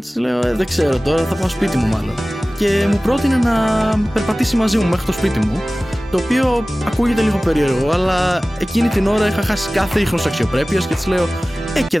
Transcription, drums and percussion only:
0.43 kick, closed hi-hat
0.56 closed hi-hat
0.68 closed hi-hat, open hi-hat
0.81 closed hi-hat
0.93 kick, snare, closed hi-hat
1.06 closed hi-hat
1.18 closed hi-hat, open hi-hat
1.31 closed hi-hat
1.43 kick, closed hi-hat
1.55 closed hi-hat
1.68 closed hi-hat, open hi-hat
1.81 kick, closed hi-hat
1.92 kick, snare, closed hi-hat
2.18 closed hi-hat, open hi-hat
2.30 closed hi-hat, high conga
2.43 kick, closed hi-hat
2.56 closed hi-hat
2.67 closed hi-hat, open hi-hat
2.81 closed hi-hat
2.92 kick, snare, closed hi-hat
3.06 closed hi-hat
3.18 closed hi-hat, open hi-hat
3.31 closed hi-hat
3.43 kick, closed hi-hat
3.56 closed hi-hat, high conga
3.68 closed hi-hat, open hi-hat
3.81 closed hi-hat
3.92 kick, closed hi-hat
4.06 kick, high conga
4.18 snare, closed hi-hat, open hi-hat
4.31 closed hi-hat, high conga
4.43 kick, closed hi-hat
4.56 closed hi-hat
4.68 closed hi-hat, open hi-hat
4.81 closed hi-hat
4.93 kick, snare, closed hi-hat
5.06 closed hi-hat
5.18 closed hi-hat, open hi-hat
5.31 closed hi-hat
5.42 kick, closed hi-hat
5.55 closed hi-hat
5.68 closed hi-hat, open hi-hat
5.81 kick, closed hi-hat
5.93 kick, snare, closed hi-hat
6.18 closed hi-hat, open hi-hat
6.30 closed hi-hat, high conga
6.43 kick, closed hi-hat
6.56 closed hi-hat
6.68 closed hi-hat, open hi-hat
6.81 closed hi-hat
6.93 kick, snare, closed hi-hat
7.06 closed hi-hat
7.17 closed hi-hat, open hi-hat
7.31 closed hi-hat
7.43 kick, closed hi-hat
7.56 closed hi-hat, high conga
7.68 closed hi-hat, open hi-hat
7.81 closed hi-hat
7.93 kick, snare, closed hi-hat, open hi-hat
8.06 kick, high conga
8.18 closed hi-hat, open hi-hat
8.31 closed hi-hat, high conga
8.43 kick, closed hi-hat
8.56 closed hi-hat
8.68 closed hi-hat, open hi-hat
8.81 closed hi-hat
8.92 kick, snare, clap, closed hi-hat
9.05 closed hi-hat, low conga
9.18 closed hi-hat, open hi-hat
9.31 closed hi-hat
9.42 kick, closed hi-hat
9.55 closed hi-hat
9.68 closed hi-hat, open hi-hat
9.80 kick, closed hi-hat, low conga
9.92 kick, snare, clap, closed hi-hat
10.06 low conga
10.18 closed hi-hat, open hi-hat
10.31 closed hi-hat, high conga
10.43 kick, closed hi-hat
10.56 closed hi-hat
10.68 closed hi-hat, open hi-hat
10.81 closed hi-hat
10.93 kick, snare, clap, closed hi-hat
11.06 closed hi-hat
11.18 closed hi-hat, open hi-hat
11.31 closed hi-hat
11.43 kick, closed hi-hat
11.56 closed hi-hat, high conga
11.68 closed hi-hat, open hi-hat
11.81 closed hi-hat

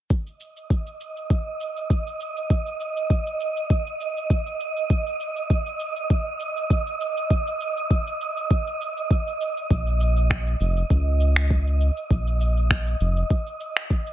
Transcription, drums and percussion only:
0.10 kick, shaker
0.27 shaker
0.40 shaker
0.57 shaker
0.70 kick, shaker
0.87 shaker
1.01 shaker
1.17 shaker
1.30 kick, shaker
1.61 shaker
1.77 shaker
1.90 kick, shaker
2.07 shaker
2.21 shaker
2.37 shaker
2.50 kick, shaker
2.66 shaker
2.81 shaker
2.97 shaker
3.10 kick, shaker
3.27 shaker
3.40 shaker
3.57 shaker
3.70 kick, shaker
3.87 shaker
4.01 shaker
4.17 shaker
4.30 kick, shaker
4.46 shaker
4.60 shaker
4.77 shaker
4.90 kick, shaker
5.07 shaker
5.20 shaker
5.36 shaker
5.50 kick, shaker
5.66 shaker
5.80 shaker
5.96 shaker
6.10 kick, shaker
6.40 shaker
6.57 shaker
6.70 kick, shaker
6.87 shaker
7.01 shaker
7.17 shaker
7.30 kick, shaker
7.47 shaker
7.61 shaker
7.77 shaker
7.91 kick, shaker
8.07 shaker
8.21 shaker
8.37 shaker
8.51 kick, shaker
8.67 shaker
8.81 shaker
8.97 shaker
9.11 kick, shaker
9.27 shaker
9.41 shaker
9.57 shaker
9.70 kick, shaker
9.87 shaker
10.00 shaker
10.17 shaker
10.30 finger snap, kick, shaker
10.47 shaker
10.61 shaker
10.77 shaker
10.90 kick, shaker
11.20 shaker
11.36 finger snap, shaker
11.50 kick, shaker
11.67 shaker
11.81 shaker
11.97 shaker
12.11 kick, shaker
12.27 shaker
12.41 shaker
12.57 shaker
12.70 finger snap, kick, shaker
12.87 shaker
13.00 shaker
13.17 shaker
13.30 kick, shaker
13.47 shaker
13.60 shaker
13.77 finger snap, shaker
13.90 kick, shaker
14.06 shaker

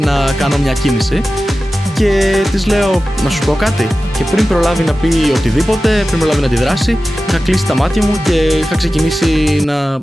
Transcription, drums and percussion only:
0.03 kick, open hi-hat, ride, shaker
0.16 cross-stick, closed hi-hat
0.27 closed hi-hat, open hi-hat, ride, shaker
0.40 mid tom, shaker
0.52 kick, cross-stick, snare, closed hi-hat, ride, shaker
0.64 closed hi-hat
0.76 closed hi-hat, open hi-hat, ride, shaker
0.89 cross-stick, shaker
1.00 kick, closed hi-hat, ride, shaker
1.13 mid tom
1.24 cross-stick, closed hi-hat, open hi-hat, ride, shaker
1.36 snare, shaker
1.49 kick, snare, closed hi-hat, ride, shaker
1.61 cross-stick, snare
1.72 closed hi-hat, open hi-hat, ride, shaker
1.85 mid tom, shaker
1.97 kick, cross-stick, closed hi-hat, ride, shaker
2.09 snare
2.21 closed hi-hat, open hi-hat, ride, shaker
2.34 cross-stick, shaker
2.45 kick, snare, closed hi-hat, ride, shaker
2.58 snare, mid tom
2.70 cross-stick, closed hi-hat, open hi-hat, ride, shaker
2.82 shaker
2.94 kick, closed hi-hat, ride, shaker
3.06 cross-stick
3.18 closed hi-hat, open hi-hat, ride, shaker
3.30 closed hi-hat, mid tom, shaker
3.42 kick, cross-stick, snare, closed hi-hat, ride, shaker
3.67 closed hi-hat, open hi-hat, ride, shaker
3.79 cross-stick, shaker
3.91 kick, open hi-hat, ride, shaker
4.02 closed hi-hat, mid tom
4.14 cross-stick, closed hi-hat, open hi-hat, ride, shaker
4.27 shaker
4.38 kick, snare, closed hi-hat, ride, shaker
4.52 cross-stick, closed hi-hat
4.63 closed hi-hat, open hi-hat, ride, shaker
4.76 mid tom, shaker
4.87 kick, cross-stick, closed hi-hat, ride, shaker
5.12 snare, closed hi-hat, open hi-hat, ride, shaker
5.24 cross-stick, snare, closed hi-hat, shaker
5.35 kick, snare, closed hi-hat, ride, shaker
5.48 snare, closed hi-hat, mid tom
5.59 cross-stick, closed hi-hat, open hi-hat, ride, shaker
5.72 shaker
5.84 kick, closed hi-hat, crash, ride, shaker
5.96 snare, mid tom
6.08 cross-stick, closed hi-hat, open hi-hat, ride, shaker
6.21 shaker
6.32 kick, snare, closed hi-hat, ride, shaker
6.45 cross-stick, snare
6.57 closed hi-hat, open hi-hat, ride, shaker
6.69 mid tom, shaker
6.81 kick, cross-stick, closed hi-hat, ride, shaker
7.05 closed hi-hat, open hi-hat, ride, shaker
7.17 cross-stick, closed hi-hat, shaker
7.29 kick, snare, closed hi-hat, ride, shaker
7.42 mid tom
7.54 cross-stick, closed hi-hat, open hi-hat, ride, shaker
7.66 shaker
7.77 kick, open hi-hat, ride, shaker
7.90 cross-stick, closed hi-hat
8.02 closed hi-hat, open hi-hat, ride, shaker
8.14 mid tom, shaker
8.26 kick, cross-stick, snare, closed hi-hat, ride, shaker
8.39 closed hi-hat
8.50 closed hi-hat, open hi-hat, ride, shaker
8.63 cross-stick, shaker
8.74 kick, closed hi-hat, ride, shaker
8.87 mid tom
8.98 cross-stick, closed hi-hat, open hi-hat, ride, shaker
9.11 snare, shaker
9.23 kick, snare, closed hi-hat, ride, shaker
9.35 cross-stick, snare
9.47 closed hi-hat, open hi-hat, ride, shaker
9.60 mid tom, shaker

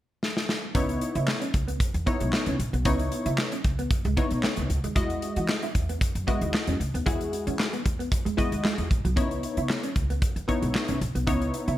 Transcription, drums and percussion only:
0.23 snare
0.37 snare
0.49 snare
0.75 kick, closed hi-hat
0.89 closed hi-hat
1.01 closed hi-hat
1.15 closed hi-hat
1.28 snare, clap
1.41 closed hi-hat
1.54 kick, closed hi-hat
1.68 closed hi-hat
1.80 kick, closed hi-hat
1.94 closed hi-hat
2.07 kick, closed hi-hat
2.20 closed hi-hat
2.33 snare, clap
2.46 closed hi-hat
2.60 closed hi-hat
2.74 closed hi-hat
2.85 kick, closed hi-hat
2.99 closed hi-hat
3.12 closed hi-hat
3.26 closed hi-hat
3.38 snare, clap
3.52 closed hi-hat
3.64 kick, closed hi-hat
3.79 closed hi-hat
3.91 kick, closed hi-hat
4.05 closed hi-hat
4.17 kick, closed hi-hat
4.31 closed hi-hat
4.43 snare, clap
4.56 closed hi-hat
4.70 closed hi-hat
4.84 closed hi-hat
4.96 kick, closed hi-hat
5.10 closed hi-hat
5.22 closed hi-hat
5.36 closed hi-hat
5.49 snare, clap
5.62 closed hi-hat
5.75 kick, closed hi-hat
5.89 closed hi-hat
6.01 kick, closed hi-hat
6.15 closed hi-hat
6.28 kick, closed hi-hat
6.41 closed hi-hat
6.54 snare, clap
6.67 closed hi-hat
6.81 closed hi-hat
6.95 closed hi-hat
7.07 kick, closed hi-hat
7.21 closed hi-hat
7.33 closed hi-hat
7.47 closed hi-hat
7.59 snare, clap
7.73 closed hi-hat
7.86 kick, closed hi-hat
8.00 closed hi-hat
8.12 kick, closed hi-hat
8.26 closed hi-hat
8.38 kick, closed hi-hat
8.52 closed hi-hat
8.65 snare, clap
8.78 closed hi-hat
8.91 kick, closed hi-hat
9.05 closed hi-hat
9.17 kick, closed hi-hat
9.31 closed hi-hat
9.43 closed hi-hat
9.57 closed hi-hat
9.69 snare, clap
9.83 closed hi-hat
9.96 kick, closed hi-hat
10.10 closed hi-hat
10.22 kick, closed hi-hat
10.36 closed hi-hat
10.49 kick, closed hi-hat
10.62 closed hi-hat
10.75 snare, clap
10.88 closed hi-hat
11.01 closed hi-hat
11.16 closed hi-hat
11.27 kick, closed hi-hat
11.42 closed hi-hat
11.54 closed hi-hat
11.68 closed hi-hat

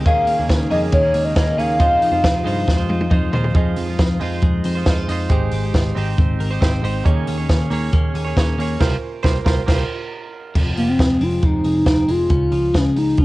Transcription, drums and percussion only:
0.06 kick, hi-hat pedal, ride
0.27 open hi-hat
0.49 kick, snare, hi-hat pedal, ride
0.71 open hi-hat
0.92 kick, hi-hat pedal, ride
1.14 open hi-hat
1.36 kick, snare, hi-hat pedal, ride
1.59 open hi-hat
1.80 kick, hi-hat pedal, ride
2.02 open hi-hat
2.23 kick, snare, hi-hat pedal, ride
2.46 open hi-hat
2.68 kick, snare
2.90 high tom
3.01 high tom
3.11 kick, mid tom
3.33 floor tom
3.44 floor tom
3.54 kick, closed hi-hat
3.76 open hi-hat
3.99 kick, snare, closed hi-hat
4.20 open hi-hat
4.42 kick, closed hi-hat
4.64 open hi-hat
4.86 kick, snare, closed hi-hat
5.09 open hi-hat
5.29 kick, closed hi-hat
5.51 open hi-hat
5.74 kick, snare, closed hi-hat
5.97 open hi-hat
6.18 kick, closed hi-hat
6.40 open hi-hat
6.62 kick, snare, closed hi-hat
6.84 open hi-hat
7.06 kick, closed hi-hat
7.27 open hi-hat
7.49 kick, snare, closed hi-hat
7.71 open hi-hat
7.93 kick, closed hi-hat
8.15 open hi-hat
8.37 kick, snare, closed hi-hat
8.60 open hi-hat
8.80 kick, snare, crash
9.24 kick, snare
9.46 kick, snare
9.68 kick, snare, crash
10.55 kick, crash
10.77 open hi-hat
10.99 kick, snare, closed hi-hat
11.21 open hi-hat
11.42 kick, closed hi-hat
11.64 open hi-hat
11.86 kick, snare, closed hi-hat
12.08 open hi-hat
12.29 kick, closed hi-hat
12.52 open hi-hat
12.74 kick, snare, closed hi-hat
12.96 open hi-hat
13.17 kick, closed hi-hat

